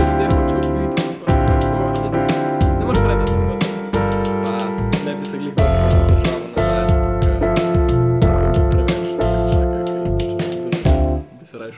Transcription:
0.00 0.84 D2 loud
0.00 0.26 D3 medium
0.00 0.26 C4 medium
0.00 0.26 E4 medium
0.00 0.27 F4 medium
0.00 0.27 G4 loud
0.27 1.06 D3 medium
0.27 1.06 C4 medium
0.27 1.06 E4 medium
0.27 1.07 F4 medium
0.27 1.07 G4 loud
0.27 kick loud
0.27 closed hi-hat medium
0.63 closed hi-hat medium
0.97 cross-stick medium
0.97 snare loud
0.97 closed hi-hat medium
1.27 2.24 A1 medium
1.27 2.05 D3 loud
1.27 2.05 C4 medium
1.27 2.06 E4 medium
1.27 2.06 F4 medium
1.27 2.06 G4 loud
1.27 kick loud
1.27 closed hi-hat medium
1.48 kick loud
1.61 closed hi-hat medium
1.96 closed hi-hat medium
2.12 2.88 D3 medium
2.12 2.88 C4 medium
2.12 2.88 E4 medium
2.12 2.88 F4 medium
2.12 2.88 G4 loud
2.29 cross-stick medium
2.29 snare loud
2.29 closed hi-hat medium
2.61 2.90 F#1 loud
2.61 kick medium
2.61 closed hi-hat medium
2.92 3.23 G1 loud
2.92 3.85 G3 medium
2.92 3.86 F4 medium
2.92 3.86 A4 medium
2.92 3.86 A#4 loud
2.92 closed hi-hat medium
3.27 3.44 F1 medium
3.27 closed hi-hat medium
3.61 cross-stick medium
3.61 snare loud
3.61 closed hi-hat medium
3.93 4.22 G1 medium
3.93 5.47 G3 loud
3.93 5.47 F4 medium
3.93 5.47 A4 medium
3.93 5.48 A#4 loud
3.93 closed hi-hat medium
4.12 closed hi-hat medium
4.25 closed hi-hat medium
4.46 closed hi-hat medium
4.59 closed hi-hat medium
4.78 4.90 A1 medium
4.92 cross-stick medium
4.92 snare loud
4.92 closed hi-hat medium
5.25 closed hi-hat medium
5.57 6.15 F1 loud
5.57 6.35 F3 medium
5.57 6.35 F4 medium
5.57 6.35 A4 medium
5.57 6.36 E5 loud
5.57 kick loud
5.57 closed hi-hat medium
5.57 crash medium
5.90 kick loud
5.90 closed hi-hat medium
6.09 kick medium
6.24 cross-stick medium
6.24 snare loud
6.24 closed hi-hat medium
6.56 7.52 G1 medium
6.56 7.34 F3 loud
6.56 7.34 F4 medium
6.56 7.34 A4 medium
6.56 7.35 E5 loud
6.56 open hi-hat medium
6.89 kick loud
6.89 closed hi-hat medium
7.22 kick medium
7.22 closed hi-hat medium
7.41 8.16 F3 loud
7.41 8.16 F4 medium
7.41 8.16 A4 medium
7.41 8.16 E5 loud
7.56 cross-stick medium
7.56 snare loud
7.56 closed hi-hat medium
7.75 kick medium
7.89 8.17 E1 loud
7.89 closed hi-hat medium
8.21 8.50 F1 loud
8.21 9.14 F3 medium
8.21 9.14 F4 medium
8.21 9.14 A4 medium
8.21 9.14 E5 loud
8.21 kick loud
8.21 closed hi-hat medium
8.54 8.72 G1 medium
8.54 kick loud
8.54 closed hi-hat medium
8.72 kick loud
8.88 cross-stick medium
8.88 snare loud
8.88 closed hi-hat medium
9.18 9.49 A1 medium
9.18 10.73 F3 loud
9.18 10.73 F4 loud
9.18 10.74 A4 medium
9.18 10.74 E5 loud
9.18 open hi-hat medium
9.52 kick medium
9.52 closed hi-hat medium
9.87 closed hi-hat medium
10.05 10.18 G1 medium
10.20 closed hi-hat medium
10.40 snare medium
10.52 closed hi-hat medium
10.73 snare loud
10.85 11.16 D2 loud
10.85 11.11 D3 medium
10.85 11.11 C4 medium
10.85 11.11 F4 medium
10.85 11.11 G4 medium
10.85 11.11 E5 medium
10.85 kick loud
10.85 snare medium

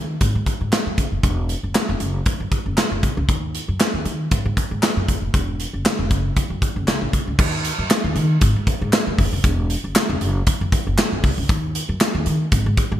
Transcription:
0.00 0.14 D#3 medium
0.21 0.32 G#1 medium
0.21 kick medium
0.21 closed hi-hat medium
0.35 0.44 G#2 medium
0.46 kick medium
0.46 closed hi-hat medium
0.61 0.69 G#2 medium
0.72 snare medium
0.72 clap medium
0.72 closed hi-hat medium
0.86 0.95 F#2 medium
0.98 1.08 F#1 medium
0.98 kick medium
0.98 closed hi-hat medium
1.12 1.20 F1 medium
1.23 1.53 E1 medium
1.23 kick medium
1.23 closed hi-hat medium
1.49 closed hi-hat medium
1.63 1.72 F#1 medium
1.75 snare loud
1.75 clap medium
1.75 closed hi-hat medium
1.89 1.97 E1 loud
2.00 2.19 F#1 medium
2.00 closed hi-hat medium
2.26 kick loud
2.26 closed hi-hat medium
2.40 2.49 F#2 medium
2.52 kick medium
2.52 closed hi-hat medium
2.66 2.74 F#1 medium
2.77 snare medium
2.77 clap medium
2.77 closed hi-hat medium
2.92 3.00 F#1 medium
3.03 3.14 C2 medium
3.03 kick medium
3.03 closed hi-hat medium
3.17 3.26 C#2 medium
3.29 3.58 D#2 medium
3.29 kick loud
3.29 closed hi-hat medium
3.55 closed hi-hat medium
3.68 3.77 F#2 medium
3.80 snare loud
3.80 clap medium
3.80 closed hi-hat medium
3.94 4.02 D#2 medium
4.05 4.24 D#3 loud
4.05 closed hi-hat medium
4.31 4.42 G#1 medium
4.31 kick medium
4.31 closed hi-hat medium
4.45 4.54 G#2 loud
4.57 kick medium
4.57 closed hi-hat medium
4.71 4.80 G#2 medium
4.83 snare medium
4.83 clap medium
4.83 closed hi-hat medium
4.97 5.05 F#2 medium
5.08 5.19 F#1 medium
5.08 kick medium
5.08 closed hi-hat medium
5.22 5.31 F1 medium
5.34 5.64 E1 medium
5.34 kick loud
5.34 closed hi-hat medium
5.60 closed hi-hat medium
5.73 5.82 F#1 medium
5.85 snare loud
5.85 clap medium
5.85 closed hi-hat medium
5.99 6.11 E1 medium
6.11 6.30 F#1 medium
6.11 kick loud
6.11 closed hi-hat medium
6.36 muted upright bass stroke soft
6.36 kick loud
6.36 closed hi-hat medium
6.50 6.59 F#2 medium
6.62 kick loud
6.62 closed hi-hat medium
6.76 6.84 F#1 medium
6.87 6.98 C#2 medium
6.87 snare medium
6.87 clap medium
6.87 closed hi-hat medium
7.02 7.10 A#1 medium
7.13 7.24 C2 medium
7.13 kick medium
7.13 closed hi-hat medium
7.27 7.36 C#2 medium
7.39 7.69 D#2 medium
7.39 kick loud
7.39 crash loud
7.65 closed hi-hat medium
7.79 7.87 F#2 medium
7.90 snare loud
7.90 clap loud
7.90 closed hi-hat medium
8.04 8.13 D#2 loud
8.16 8.35 D#3 loud
8.16 closed hi-hat medium
8.41 8.52 G#1 loud
8.41 kick loud
8.41 closed hi-hat medium
8.56 8.64 G#2 loud
8.67 kick medium
8.67 closed hi-hat medium
8.81 8.90 G#2 loud
8.93 snare loud
8.93 clap medium
8.93 closed hi-hat medium
9.07 9.15 F#2 medium
9.18 9.29 F#1 loud
9.18 kick medium
9.18 open hi-hat medium
9.33 9.41 F1 medium
9.44 9.74 E1 loud
9.44 kick loud
9.44 closed hi-hat medium
9.70 closed hi-hat medium
9.84 9.92 F#1 medium
9.95 snare loud
9.95 clap loud
9.95 closed hi-hat medium
10.09 10.18 E1 loud
10.21 10.40 F#1 medium
10.21 closed hi-hat medium
10.47 kick loud
10.47 closed hi-hat medium
10.61 10.69 F#2 loud
10.72 kick loud
10.72 closed hi-hat medium
10.87 10.95 F#1 medium
10.98 snare loud
10.98 clap medium
10.98 closed hi-hat medium
11.12 11.21 F#1 medium
11.24 11.34 C2 medium
11.24 kick loud
11.24 open hi-hat medium
11.38 11.46 C#2 medium
11.49 11.79 D#2 loud
11.49 kick loud
11.49 closed hi-hat medium
11.75 closed hi-hat medium
11.89 11.97 F#2 medium
12.00 snare loud
12.00 clap loud
12.00 closed hi-hat medium
12.15 12.23 D#2 loud
12.26 12.45 D#3 loud
12.26 closed hi-hat medium
12.52 12.62 G#1 loud
12.52 kick loud
12.52 closed hi-hat medium
12.66 12.74 G#2 loud
12.77 kick loud
12.77 closed hi-hat medium
12.92 12.99 G#2 loud

